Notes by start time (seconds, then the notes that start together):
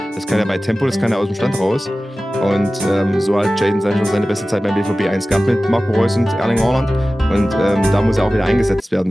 Already playing: D3 D4 E4 F#4 A4
0.12 shaker
0.27 G2, shaker
0.45 C5
0.76 C5
0.91 G3
1.07 shaker
1.39 G3 B4
1.54 shaker
1.70 D4
1.86 C3
2.17 E4
2.33 C3, shaker
2.51 F#4
2.65 shaker
2.80 G2 F#4, shaker
2.96 C5
3.13 G4
3.43 G3 A4, shaker
3.58 G4, shaker
3.91 G3 E4 B4
4.05 F#4, shaker
4.22 E4
4.37 D3
4.68 D4 F#4
4.85 D3, shaker
5.00 F#4 A4
5.31 G2 G4, shaker
5.47 C5
5.63 F#4
5.78 C5
5.93 G3 E4
6.11 shaker
6.26 D4
6.42 G3 B4
6.57 C2 E4, shaker
6.73 D4
6.88 C3
7.20 D2 C4 E4
7.35 C3, shaker
7.51 E4 G4
7.68 shaker
7.76 A4
7.82 G1 G2 G4, shaker
8.00 C5
8.16 F#4
8.31 C5
8.46 G3 G4
8.63 shaker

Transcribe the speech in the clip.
das kann er bei Tempo, das kann er aus dem Stand raus. Und ähm, so hat Jaden Sancho seine beste Zeit beim BVB 1 gehabt mit Marco Reus und Erling Haaland. Und ähm, da muss er auch wieder eingesetzt werden.